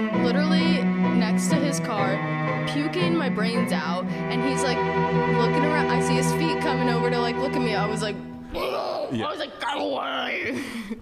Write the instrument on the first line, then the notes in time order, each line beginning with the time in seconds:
cello
Already playing: A3
0.13 B2 F#3 E4 B4
0.57 B2 E4 B4
1.03 B2 E4 B4
1.49 B2 E3 E4 B4
1.97 B2 D#3 A4 C5
2.46 B2 A4 C5
2.98 B2 F#3 A4 C5
3.54 A4 C5
3.58 B2
4.10 E2 E3 G4 B4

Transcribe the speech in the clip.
literally next to his car, puking my brains out, and he's like looking around. I see his feet coming over to like look at me. I was like, I was like, get away.